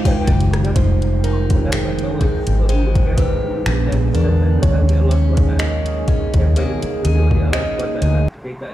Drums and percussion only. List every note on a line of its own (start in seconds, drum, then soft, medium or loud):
0.05 kick loud
0.05 closed hi-hat soft
0.27 kick loud
0.27 closed hi-hat medium
0.41 closed hi-hat medium
0.53 cross-stick medium
0.53 closed hi-hat soft
0.65 closed hi-hat soft
0.76 kick loud
0.76 closed hi-hat medium
1.02 closed hi-hat soft
1.24 closed hi-hat medium
1.50 kick medium
1.50 closed hi-hat medium
1.72 finger snap loud
1.72 closed hi-hat medium
1.99 closed hi-hat soft
2.21 kick medium
2.21 closed hi-hat soft
2.47 closed hi-hat medium
2.69 closed hi-hat medium
2.95 kick medium
2.95 closed hi-hat soft
3.18 kick medium
3.18 closed hi-hat medium
3.66 finger snap loud
3.66 closed hi-hat medium
3.92 closed hi-hat soft
4.15 closed hi-hat medium
4.63 kick loud
4.63 closed hi-hat medium
4.89 closed hi-hat soft
5.11 closed hi-hat medium
5.37 kick medium
5.37 closed hi-hat medium
5.59 finger snap loud
5.59 closed hi-hat medium
5.86 closed hi-hat soft
6.08 kick medium
6.08 closed hi-hat soft
6.34 kick medium
6.34 closed hi-hat medium
6.56 closed hi-hat medium
6.82 closed hi-hat soft
7.05 closed hi-hat medium
7.31 kick medium
7.53 finger snap loud
7.53 closed hi-hat medium
7.79 closed hi-hat soft
8.02 closed hi-hat medium